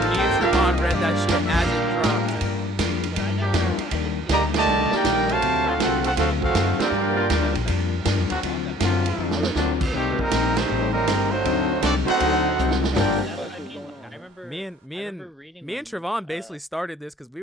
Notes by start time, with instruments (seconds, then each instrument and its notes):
Already playing: upright bass A1, trombone section G3 A#3 F4, trumpet section D#4 A#4 C5 F5
0.00 trombone section D#3 A#3 C4 A4, ride
0.14 upright bass A#1, hollow-body jazz guitar C3 A#3 D#4, trombone section A#3 D#4 G4, trumpet section D#4 A#4 C5 G5, kick, ride
0.18 hollow-body jazz guitar G4
0.28 upright bass G1
0.40 upright bass D#1, trumpet section D4 G4 A#4 F5, trombone section F4, snare
0.51 upright bass C2, hollow-body jazz guitar C3 A#3 D#4 G4, trombone section D#3 A#3 C4 D4, kick, snare, hi-hat pedal, ride
0.73 trumpet section D#5
0.78 trumpet section D4 G4 A#4 F5, trombone section F4, ride
0.90 hollow-body jazz guitar G2 F3 A#3 D4, upright bass G2, trombone section F3 A#3 D4, trumpet section A#3 F4 G4 D5, kick, ride
1.28 upright bass F2, hollow-body jazz guitar G2 F3 A#3 D4, trombone section F3 A#3 D4, trumpet section A#3 F4 G4 D5, kick, snare, hi-hat pedal, ride
1.45 trumpet section E5
1.53 trombone section A#3 D4 F4, trumpet section D4 G4 A#4 F5, kick, crash
1.65 hollow-body jazz guitar G2 F3 A#3 D4, upright bass A#2
2.03 hollow-body jazz guitar G2 F3 A#3 D4, upright bass A2, trombone section F3 D4 G4 A#4, kick, snare, hi-hat pedal, ride
2.28 ride
2.41 upright bass G2, hollow-body jazz guitar G2 F3 A#3 D4, kick, ride
2.78 upright bass F2, hollow-body jazz guitar G2 F3 A#3 D4, kick, snare, hi-hat pedal, ride
3.03 ride
3.16 upright bass G2, hollow-body jazz guitar G2 F3 A#3 D4, kick, ride
3.42 trombone section F3 A#3 D4 G4
3.53 upright bass F2, hollow-body jazz guitar G2 F3 A#3 D4, kick, snare, hi-hat pedal, ride
3.78 muted upright bass stroke, ride
3.91 upright bass D#2, hollow-body jazz guitar D#3 G3 A#3 D4, kick, ride
4.29 upright bass D2, trombone section D3 G3 A#3, hollow-body jazz guitar D#3 G3 A#3 D4, trumpet section G4 D5 D#5 A#5, kick, snare, hi-hat pedal, ride
4.54 trombone section A#2 D3 A3, trumpet section G4 D5 D#5 A5, snare, ride
4.66 upright bass C2, hollow-body jazz guitar D#3 G3 A#3
4.70 hollow-body jazz guitar D4
4.90 trombone section D#3 A#3 D#4 G4 D5, muted upright bass stroke, snare
4.95 trumpet section D#4 A#4 D5 G5
5.04 upright bass A#1, hollow-body jazz guitar D#3 G3 A#3 D4, kick, snare, hi-hat pedal, ride
5.29 trombone section C3 F#3 A3, trumpet section F#4 C5 F5 A5, ride
5.41 upright bass D2, hollow-body jazz guitar D3 F#3 C4 F4, kick, ride
5.65 trombone section D3 F#3 A3 C4 F4, trumpet section C4 F#4 A4 F5
5.78 upright bass C2, hollow-body jazz guitar D3 F#3 C4 F4, trombone section A3 C4 F#4, kick, snare, hi-hat pedal, ride
5.82 trumpet section C4 F4 A4 F#5
6.03 trombone section A3 C4 F#4, trumpet section C4 F4 A4 F#5, ride
6.15 upright bass D2, hollow-body jazz guitar D3 F#3 C4, trombone section A3 C4 F4, kick, snare, ride
6.19 trumpet section C4 F#4 A4 F5, hollow-body jazz guitar F4
6.40 trombone section A3 C4 F#4, trumpet section C4 A4, kick
6.44 trumpet section F#4 F5
6.54 upright bass F#2, hollow-body jazz guitar D3 F#3 C4 F4, snare, hi-hat pedal, ride
6.78 trombone section D3 G3 A#3 C4 D4 G4, trumpet section D5 G5, muted upright bass stroke, snare, ride
6.83 trumpet section F4 A#4
6.91 upright bass G2, hollow-body jazz guitar G2 F3 A#3 D4
7.16 trombone section D3 G3 A#3 F4
7.29 upright bass D#2, hollow-body jazz guitar G2 F3 A#3 D4, kick, snare, hi-hat pedal, ride
7.43 upright bass D2
7.55 upright bass A#1, ride
7.66 upright bass F2, hollow-body jazz guitar G2 F3 A#3 D4, kick, ride
8.04 hollow-body jazz guitar G2 F3 A#3 D4, upright bass G2, kick, snare, hi-hat pedal, ride
8.18 upright bass F2
8.30 upright bass D2, trombone section D3 F#3 C4 F#4, ride
8.43 upright bass D2, hollow-body jazz guitar D3 F#3 C4 F4, kick, ride
8.79 upright bass F#2, hollow-body jazz guitar D3 F#3 C4 F4, trombone section D3 F#3 C4 F4, kick, snare, hi-hat pedal, ride
9.06 ride
9.17 upright bass F2, hollow-body jazz guitar D3 F#3 C4 F4
9.31 snare
9.43 snare
9.55 upright bass D2, trombone section D3 F#3 C4 D4, hollow-body jazz guitar D3 F#3 C4 F4, snare, hi-hat pedal
9.81 kick, crash
9.92 upright bass C2, hollow-body jazz guitar A2 G3 C4 D#4, trombone section C3 D#3 G3, trumpet section A3 C4 G4, kick
10.17 trombone section D#3 G3 A#3, trumpet section G3 C4 D#4 A#4, kick
10.31 upright bass A#1, hollow-body jazz guitar A2 G3 C4 D#4, kick, snare, hi-hat pedal, ride
10.54 trombone section D#3 G3 C4, trumpet section A3 D#4 G4 C5, snare, ride
10.68 upright bass A1, hollow-body jazz guitar A2 G3 C4 D#4
10.92 trombone section D#3 G3 A#3, trumpet section G3 C4 D#4 A#4
11.07 upright bass G1, hollow-body jazz guitar A2 G3 C4 D#4, kick, snare, hi-hat pedal, ride
11.29 trombone section F#3 A3 C4, trumpet section A3 D#4 F#4 C5
11.44 upright bass D2, hollow-body jazz guitar D3 F#3 C4 D#4, grand piano F#3 C4 D4 D#4 A4, kick, ride
11.81 upright bass C2, hollow-body jazz guitar D3 F#3 C4 D#4, trombone section F#3 A3 D4, trumpet section C4 F#4 A4 D5, kick, snare, hi-hat pedal, ride
12.06 trombone section A3 C4 F#4, trumpet section D#4 A4 C5 F#5, ride
12.20 upright bass D2, hollow-body jazz guitar D3 F#3 C4 D#4, grand piano F#3 C4 D4 D#4 C5, kick, ride
12.58 upright bass C2, hollow-body jazz guitar D3 F#3 C4 D#4, hi-hat pedal
12.71 snare
12.84 snare
12.95 upright bass G1, hollow-body jazz guitar G2 F3 A#3 D4, trombone section G2 D3 F3 A#3, grand piano G3 A#3 D4 F4 A4, trumpet section F4 A#4 D5 G5, snare, floor tom, open hi-hat